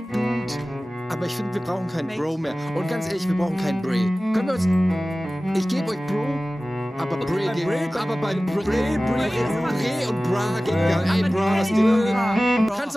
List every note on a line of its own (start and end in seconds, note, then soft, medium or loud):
0.10 0.46 B2 medium
0.10 0.48 B3 medium
0.49 0.68 D3 medium
0.68 0.87 C#3 medium
0.87 2.03 B2 medium
2.44 2.78 D3 medium
2.81 3.16 E3 medium
3.16 3.50 F#3 medium
3.50 3.85 G3 medium
3.85 4.19 F#3 medium
4.20 4.37 A3 medium
4.38 4.56 G3 medium
4.54 4.88 F#2 medium
4.54 4.89 F#3 medium
4.90 5.25 E3 medium
5.25 5.42 D3 medium
5.43 5.59 G3 medium
5.59 5.76 F#3 medium
5.78 5.94 E3 medium
5.93 6.60 D3 medium
6.61 6.94 B2 medium
6.94 7.27 C#3 medium
7.28 7.62 D3 medium
7.62 7.95 E3 medium
7.96 8.29 D3 medium
8.30 8.47 F#3 medium
8.47 8.64 E3 medium
8.63 8.95 D2 medium
8.63 8.97 D3 medium
8.97 9.31 C3 medium
9.31 9.48 B2 medium
9.50 9.66 E3 medium
9.66 9.83 D3 medium
9.83 10.00 C3 medium
9.99 10.67 B2 medium
10.68 11.00 G2 medium
10.68 11.02 E3 medium
11.01 11.35 F#3 medium
11.34 11.69 G3 loud
11.70 12.04 A3 loud
12.04 12.38 G3 medium
12.38 12.56 B3 loud
12.57 12.69 A3 medium